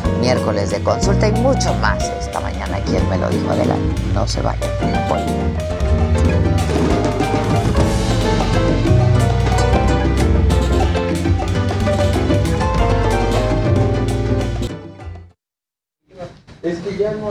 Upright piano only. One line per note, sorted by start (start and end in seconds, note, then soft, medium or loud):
0.04 0.95 E3 soft
0.04 0.95 G#3 soft
0.04 0.95 A#3 soft
0.04 0.96 D#4 soft
0.04 0.56 A#4 medium
0.04 0.34 C#5 medium
0.35 0.67 C#5 medium
0.68 0.73 C#5 medium
0.89 1.31 F5 medium
0.93 1.33 A#4 medium
1.02 1.93 F#3 medium
1.02 1.93 A#3 medium
1.02 1.93 C#4 medium
1.02 1.94 D#4 medium
1.33 1.53 F#5 medium
1.55 1.67 F#5 medium
1.67 1.72 F5 medium
1.87 2.00 D#5 medium
2.00 2.84 B4 medium
2.00 2.82 F5 medium
2.86 2.97 D#3 soft
2.86 2.97 G#3 medium
2.86 2.97 A#3 medium
2.86 2.97 C#4 medium
3.30 3.62 D#3 medium
3.30 3.62 G#3 soft
3.30 3.63 A#3 soft
3.30 3.63 C#4 medium
3.64 3.83 D#3 medium
3.64 3.83 G#3 medium
3.64 3.83 A#3 medium
3.64 3.83 C4 medium
4.62 4.81 D5 medium
4.82 4.93 D3 medium
4.82 4.93 F3 medium
4.82 4.93 G3 medium
4.82 4.93 A#3 medium
4.82 4.93 F5 medium
4.94 5.45 D5 medium
4.94 5.15 G5 loud
5.14 5.45 F5 loud
5.26 5.45 D3 medium
5.26 5.45 F3 medium
5.26 5.46 G3 medium
5.26 5.46 A#3 medium
5.58 5.77 D#5 medium
5.79 6.75 G4 medium
5.79 6.74 D#5 medium
6.24 6.43 D3 medium
6.24 6.43 F3 medium
6.24 6.43 G3 soft
6.24 6.44 A#3 medium
6.79 6.89 G#2 medium
6.79 6.89 D#3 medium
6.79 6.90 F3 medium
6.79 6.90 A#3 medium
6.79 6.90 C4 medium
6.90 7.22 G#4 medium
6.90 7.24 F5 medium
7.22 7.55 A#4 medium
7.22 7.53 G5 loud
7.54 7.59 F5 medium
7.58 7.63 G#4 medium
7.75 7.87 E3 medium
7.75 7.87 G#3 medium
7.75 7.87 A#3 medium
7.75 7.88 D#4 medium
7.75 8.17 C#5 medium
7.79 8.19 E4 medium
8.21 8.40 E3 medium
8.21 8.40 G#3 medium
8.21 8.40 A#3 medium
8.21 8.40 D#4 medium
8.53 8.72 E3 medium
8.53 8.72 G#3 medium
8.53 8.73 A#3 medium
8.53 8.73 E4 medium
8.87 9.17 F#4 medium
8.87 9.20 D#5 medium
9.20 9.50 A#4 medium
9.20 9.50 F5 medium
9.51 9.72 A#4 medium
9.51 9.73 F#5 medium
9.72 9.83 G3 medium
9.72 9.83 A#3 medium
9.72 9.84 D4 medium
9.72 9.83 E4 medium
9.72 10.15 A#4 medium
9.72 10.14 G5 loud
10.16 10.35 G3 medium
10.16 10.36 A#3 medium
10.16 10.36 D4 soft
10.16 10.36 E4 medium
10.70 10.81 G#3 medium
10.70 10.81 C4 medium
10.70 10.81 D#4 medium
10.70 10.81 F4 medium
12.13 12.32 A3 medium
12.13 12.32 C4 medium
12.13 12.32 E4 medium
12.13 12.32 F#4 medium
12.79 13.09 A#4 medium
12.79 13.09 F5 loud
13.11 13.29 A#3 medium
13.11 13.30 D4 medium
13.11 13.30 F4 medium
13.11 13.30 G4 medium
13.11 13.32 A#4 medium
13.11 13.33 G5 loud
13.34 13.64 G4 medium
13.34 13.66 D#5 medium
13.65 14.59 F4 medium
13.65 14.58 D5 medium
13.75 14.25 G#3 medium
13.75 14.25 C4 medium
13.75 14.25 D4 medium
13.75 14.25 G4 medium
14.29 14.40 G#3 medium
14.29 14.40 C4 medium
14.29 14.40 D4 medium
14.29 14.40 G4 medium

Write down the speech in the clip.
miércoles de consulta y mucho más esta mañana. ¿Quién me lo dijo? Adelante, no se vayan. Volvemos. Es que ya no.